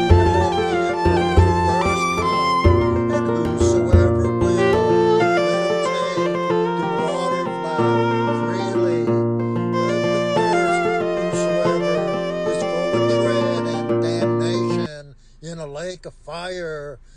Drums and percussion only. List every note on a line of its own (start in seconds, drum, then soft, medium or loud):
0.10 djembe slap soft
0.10 djembe bass medium
0.26 djembe tone medium
1.05 djembe slap soft
1.05 djembe tone medium
1.22 djembe slap soft
1.37 djembe bass medium
1.69 djembe slap soft
1.85 djembe tone medium
2.01 djembe slap soft
2.18 djembe slap medium
2.65 djembe bass medium
2.81 djembe tone medium
3.29 djembe slap soft
3.45 djembe slap medium
3.60 djembe tone medium
3.93 djembe slap soft
3.93 djembe bass medium
4.25 djembe slap soft
4.41 djembe tone medium
4.57 djembe slap soft
4.73 djembe slap medium
5.05 djembe slap soft